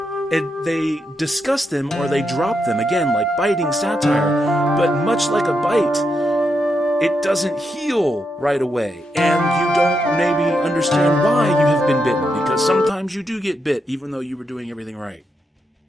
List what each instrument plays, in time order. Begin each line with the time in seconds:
Already playing: xiao G4
1.91 guzheng F3
1.96 xiao F5
3.62 hammered dulcimer D4, xiao D5
3.79 xiao D5
3.85 xiao C5
4.02 guzheng D3, hammered dulcimer D4, xiao D5
4.46 hammered dulcimer F4, xiao F5
4.66 hammered dulcimer G4, xiao G5
4.81 hammered dulcimer G4, xiao G5
4.86 hammered dulcimer F4, xiao F5
5.23 hammered dulcimer G4
5.29 hammered dulcimer F4, xiao F5
5.71 hammered dulcimer D4, xiao D5
9.17 guzheng F3, hammered dulcimer F4, dizi F5, xiao F5
9.39 hammered dulcimer G4, xiao G5, dizi G5
9.56 xiao G5
9.60 hammered dulcimer F4
9.65 xiao F5
10.05 hammered dulcimer D4, dizi D5, xiao D5
10.44 dizi D5
10.48 hammered dulcimer C4, xiao C5, dizi C5
10.86 xiao F5
10.91 guzheng D3, hammered dulcimer D4, xiao D5, dizi D5
11.01 dizi F5
11.08 dizi D5
11.35 hammered dulcimer D4, xiao D5, dizi D5
11.42 xiao C5
11.49 hammered dulcimer D4, xiao D5, dizi D5
11.79 hammered dulcimer C4, xiao C5, dizi C5
12.16 hammered dulcimer C4, dizi C5
12.22 hammered dulcimer A3, dizi A4, xiao A4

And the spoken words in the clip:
and they discuss them or they drop them again, like biting satire. But much like a bite, it doesn't heal right away and you don't maybe understand why you have been bitten because sometimes you do get bit even though you were doing everything right.